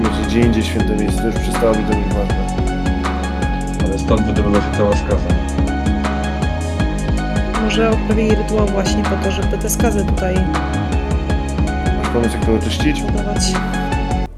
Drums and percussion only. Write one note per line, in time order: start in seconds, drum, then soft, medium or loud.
0.05 clap loud
0.05 closed hi-hat medium
0.24 closed hi-hat medium
0.42 kick loud
0.42 closed hi-hat medium
0.61 open hi-hat medium
0.80 kick loud
0.80 closed hi-hat medium
0.98 closed hi-hat loud
1.08 kick loud
1.17 closed hi-hat medium
1.36 kick medium
1.36 closed hi-hat medium
1.55 clap loud
1.55 closed hi-hat medium
1.74 closed hi-hat medium
1.92 kick loud
1.92 closed hi-hat medium
2.11 kick loud
2.11 closed hi-hat medium
2.30 kick loud
2.30 closed hi-hat medium
2.49 closed hi-hat loud
2.58 kick loud
2.67 closed hi-hat medium
2.86 kick medium
2.86 closed hi-hat medium
3.05 clap loud
3.05 closed hi-hat medium
3.24 closed hi-hat medium
3.42 kick loud
3.42 closed hi-hat medium
3.61 closed hi-hat soft
3.61 open hi-hat medium
3.67 closed hi-hat soft
3.74 closed hi-hat medium
3.80 kick loud
3.80 closed hi-hat medium
3.86 closed hi-hat medium
3.92 closed hi-hat medium
3.99 closed hi-hat medium
4.08 kick loud
4.17 closed hi-hat medium
4.36 kick medium
4.36 closed hi-hat medium
4.55 clap loud
4.55 closed hi-hat medium
4.74 closed hi-hat medium
4.92 kick loud
4.92 closed hi-hat medium
5.11 kick medium
5.11 closed hi-hat medium
5.30 kick loud
5.30 closed hi-hat medium
5.49 closed hi-hat medium
5.58 kick loud
5.67 closed hi-hat medium
5.86 kick medium
5.86 closed hi-hat medium
6.05 clap loud
6.05 closed hi-hat medium
6.24 closed hi-hat medium
6.42 kick loud
6.42 closed hi-hat medium
6.61 open hi-hat medium
6.80 kick loud
6.80 closed hi-hat medium
6.98 closed hi-hat loud
7.08 kick loud
7.17 closed hi-hat medium
7.36 kick medium
7.36 closed hi-hat medium
7.55 clap loud
7.55 closed hi-hat medium
7.74 closed hi-hat medium
7.92 kick loud
7.92 closed hi-hat medium
8.11 kick medium
8.11 closed hi-hat medium
8.30 kick loud
8.30 closed hi-hat medium
8.49 closed hi-hat loud
8.58 kick loud
8.67 closed hi-hat medium
8.86 kick medium
8.86 closed hi-hat medium
9.05 clap loud
9.05 closed hi-hat medium
9.24 closed hi-hat medium
9.42 kick loud
9.42 closed hi-hat medium
9.61 closed hi-hat soft
9.61 open hi-hat medium
9.67 closed hi-hat medium
9.74 closed hi-hat medium
9.80 kick loud
9.80 closed hi-hat medium
9.86 closed hi-hat medium
9.92 closed hi-hat medium
9.99 closed hi-hat loud
10.08 kick loud
10.17 closed hi-hat medium
10.36 kick medium
10.36 closed hi-hat medium
10.55 clap loud
10.55 closed hi-hat medium
10.74 closed hi-hat medium
10.92 kick loud
10.92 closed hi-hat medium
11.11 kick medium
11.11 closed hi-hat medium
11.30 kick loud
11.30 closed hi-hat medium
11.49 closed hi-hat medium
11.58 kick loud
11.67 closed hi-hat medium
11.86 kick medium
11.86 closed hi-hat medium
12.05 clap loud
12.05 closed hi-hat medium
12.24 closed hi-hat medium
12.42 kick loud
12.42 closed hi-hat medium
12.61 open hi-hat medium
12.80 kick loud
12.80 closed hi-hat medium
12.99 closed hi-hat loud
13.08 kick loud
13.17 closed hi-hat medium
13.36 kick medium
13.36 closed hi-hat medium
13.55 clap loud
13.55 closed hi-hat loud
13.74 closed hi-hat medium
13.92 kick loud
13.92 closed hi-hat medium
14.11 kick medium
14.11 closed hi-hat medium